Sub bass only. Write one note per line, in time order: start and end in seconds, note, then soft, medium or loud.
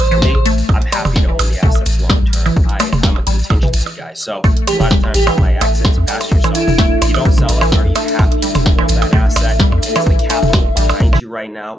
0.00 0.28 A1 medium
0.35 0.63 A1 loud
0.69 0.77 A1 loud
1.05 1.33 E1 medium
1.39 1.55 A1 loud
1.63 1.79 A1 medium
1.86 2.15 A1 medium
2.22 2.50 A1 loud
2.56 2.65 A1 loud
2.93 3.21 E1 medium
3.27 3.43 A1 medium
3.50 3.66 A1 medium
3.74 3.82 A1 medium
4.44 4.52 A1 loud
4.80 5.08 E1 medium
5.14 5.30 A1 loud
5.38 5.54 A1 medium
5.61 5.90 A1 medium
5.97 6.04 E2 medium
6.32 6.40 A1 loud
6.68 6.96 E1 medium
7.02 7.18 A1 medium
7.25 7.41 A1 medium
7.49 7.78 A1 medium
7.85 7.92 E2 medium
8.19 8.27 A1 loud
8.55 8.83 E1 medium
8.89 9.05 A1 loud
9.13 9.29 A1 medium
9.36 9.65 A1 medium
9.72 9.79 E2 medium
10.06 10.15 A1 loud
10.43 10.71 E1 medium
10.77 10.93 A1 medium
11.00 11.16 A1 medium